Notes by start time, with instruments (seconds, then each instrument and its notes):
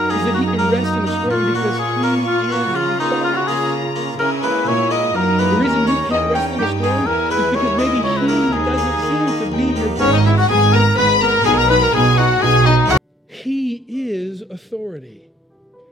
Already playing: harpsichord F#2, cello section F#2, viola section D#4, oboe A#4, violin section A#5
0.09 harpsichord A#3 D#4, violin section G#4, oboe G#4
0.34 violin section F#4, oboe F#4
0.46 violin section G#4, oboe G#4
0.57 harpsichord A#3 D#4, violin section A#4, oboe A#4
0.82 violin section D#4, oboe D#4
1.07 harpsichord A#3 D#4, oboe D#4, violin section D#4
1.30 cello section A#2, harpsichord A#2, viola section F4, oboe F4, violin section F4 C#6
1.54 harpsichord A#3 C#4, violin section F#4, oboe F#4
1.79 oboe G#4, violin section G#4
2.03 harpsichord A#3 C#4, violin section A#4, oboe A#4
2.27 oboe F4, violin section F4
2.51 harpsichord A#3 C#4, oboe F#4, violin section F#4
2.75 cello section C#3, harpsichord C#3, violin section F4 A#5, oboe F4
3.00 harpsichord A#3 C#4, oboe D#4, violin section D#4
3.24 violin section F4, oboe F4
3.35 violin section F#4, oboe F#4
3.48 harpsichord A#3 C#4, oboe G#4, violin section G#4
3.96 harpsichord A#3 C#4
4.19 cello section C#3, harpsichord C#3, viola section E4, oboe A#4, violin section A#4 G#5
4.43 harpsichord G#3 A#3 E4, oboe B4, violin section B4
4.67 harpsichord A#2, cello section A#2, oboe C#5, violin section C#5
4.91 harpsichord G#3 A#3 E4, violin section D#5, oboe D#5
5.15 harpsichord F#2, cello section F#2, viola section D#4, oboe A#4, violin section A#4 A#5
5.39 harpsichord G#3 A#3 E4, oboe B4, violin section B4
5.63 harpsichord D#2, cello section D#2, viola section C#4, oboe A#4, violin section A#4 A#5
5.87 harpsichord C#4 D#4, oboe C#5, violin section C#5
6.11 harpsichord E2, cello section E2, viola section C#4, oboe D#5, violin section D#5 G5
6.35 harpsichord C#4 D#4, oboe G5, violin section G5
6.59 cello section G2, harpsichord G2, viola section D#4, oboe G4, violin section G4
6.82 harpsichord C#4 D#4, oboe G#4, violin section G#4
7.06 cello section E2, harpsichord E2, viola section E4, oboe A#4, violin section A#4 G#5
7.31 harpsichord G#3 E4 G#4, oboe B4, violin section B4
7.54 harpsichord D#2, cello section D#2, viola section E4, oboe C#5, violin section C#5 G#5
7.79 harpsichord G#3 E4 G#4, oboe D#5, violin section D#5
8.03 harpsichord C#2, cello section C#2, oboe C#5, violin section C#5 A#5
8.17 oboe B4, violin section B4
8.28 harpsichord A#3 E4 G#4, oboe A#4, violin section A#4
8.52 cello section D#2, harpsichord D#2, viola section D#4, oboe G#4, violin section G#4 G#5
8.78 harpsichord A#3 D#4 G#4
9.02 cello section D#3, harpsichord D#3
9.27 harpsichord A#3 D#4 G#4
9.52 cello section D#2, harpsichord D#2, viola section D#4, violin section G5
9.76 harpsichord A#3 D#4 G4
9.96 harpsichord B3 D#4 G#4
10.00 double bass section G#1, harpsichord G#2, cello section G#2, viola section B3, oboe C#4, violin section C#4 C#5
10.13 violin section D#4 D#5, oboe D#4
10.25 viola section B3, oboe E4, violin section E4 E5
10.37 violin section F#4 F#5, oboe F#4
10.49 double bass section G#1, harpsichord G#2, cello section G#2, viola section B3, violin section G#4 G#5, oboe G#4
10.73 viola section B3, oboe A#4, violin section A#4 A#5
10.97 double bass section G#1, harpsichord G#2, cello section G#2, viola section B3, violin section B4 B5, oboe B4
11.21 viola section B3, violin section A#4 A#5, oboe A#4
11.41 harpsichord G#3 D#4 G#4, oboe G#4, violin section G#4 G#5
11.46 double bass section B1, cello section B2, harpsichord B2, viola section D#4
11.58 oboe A#4, violin section A#4 A#5
11.69 viola section D#4, violin section B4 B5, oboe B4
11.82 oboe A#4, violin section A#4 A#5
11.93 double bass section B1, cello section B2, harpsichord B2, viola section D#4, oboe G#4, violin section G#4 G#5
12.18 viola section D#4, oboe F#4, violin section F#4 F#5
12.42 double bass section B1, harpsichord B2, cello section B2, viola section D#4, violin section G#4 G#5, oboe G#4
12.66 viola section D#4, oboe D#4, violin section D#4 D#5
12.86 harpsichord G#3 E4 G#4, violin section F#4 F#5
12.90 double bass section C#2, harpsichord C#3, cello section C#3, viola section E4, oboe F#4